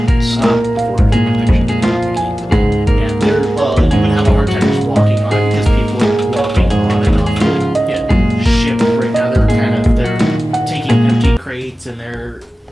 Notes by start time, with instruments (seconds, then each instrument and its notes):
Already playing: cello A#2, upright piano A#2
0.08 clean electric guitar A#3 A#4, kick, closed hi-hat
0.30 closed hi-hat
0.42 upright piano A#4, snare, closed hi-hat
0.65 closed hi-hat
0.77 upright piano F5, closed hi-hat
0.98 cello G#2, kick, closed hi-hat
1.12 upright piano A#2, clean electric guitar G#3 G#4, closed hi-hat
1.47 cello F2, kick, closed hi-hat
1.68 clean electric guitar G#3 G#4, closed hi-hat
1.82 upright piano F3, clean electric guitar F3 F4, snare, closed hi-hat
2.02 closed hi-hat
2.16 upright piano G#5, closed hi-hat
2.38 closed hi-hat
2.51 cello C#2, upright piano G#2, clean electric guitar G#3 G#4, kick, closed hi-hat
2.72 closed hi-hat
2.87 clean electric guitar A#3 A#4, kick, closed hi-hat
3.09 closed hi-hat
3.21 upright piano G#4, snare, closed hi-hat
3.43 snare, closed hi-hat
3.57 upright piano C#5, closed hi-hat
3.76 cello D#2, kick, closed hi-hat
3.91 upright piano G#2, clean electric guitar G#3 G#4, closed hi-hat
4.25 cello F2, kick, closed hi-hat
4.47 clean electric guitar F#3 F#4, closed hi-hat
4.61 upright piano C#3, snare, closed hi-hat
4.81 closed hi-hat
4.96 cello G#2, upright piano D#5, closed hi-hat
5.17 closed hi-hat
5.31 upright piano G#2, clean electric guitar G#3 G#4, closed hi-hat
5.51 snare, closed hi-hat
5.66 clean electric guitar A#3 A#4, kick, closed hi-hat
5.88 closed hi-hat
6.00 upright piano G#4, snare, closed hi-hat
6.22 closed hi-hat
6.36 upright piano C#5, closed hi-hat
6.56 cello F2, kick, closed hi-hat
6.70 upright piano G#2, clean electric guitar G#3 G#4, closed hi-hat
6.91 closed hi-hat
7.05 cello D#2, kick, closed hi-hat
7.26 clean electric guitar G#3 G#4, closed hi-hat
7.40 upright piano C#3, clean electric guitar F3 F4, snare, closed hi-hat
7.60 closed hi-hat
7.75 upright piano D#5, closed hi-hat
7.96 closed hi-hat
8.09 cello F#2, upright piano A#2, clean electric guitar G#3 G#4, kick, closed hi-hat
8.30 closed hi-hat
8.46 clean electric guitar A#3 A#4, kick, closed hi-hat
8.68 closed hi-hat
8.79 upright piano A#4, snare, closed hi-hat
9.02 snare, closed hi-hat
9.14 upright piano D#5, closed hi-hat
9.35 cello G#2, kick, closed hi-hat
9.48 upright piano A#2, clean electric guitar G#3 G#4, closed hi-hat
9.84 cello A#2, kick, closed hi-hat
10.04 clean electric guitar F#3 F#4, closed hi-hat
10.19 upright piano D#3, snare, closed hi-hat
10.40 closed hi-hat
10.53 upright piano F#5, closed hi-hat
10.75 closed hi-hat
10.89 upright piano A#2, cello A#2, clean electric guitar G#3 G#4, closed hi-hat
11.09 snare, closed hi-hat
11.24 clean electric guitar A#3 A#4, kick, closed hi-hat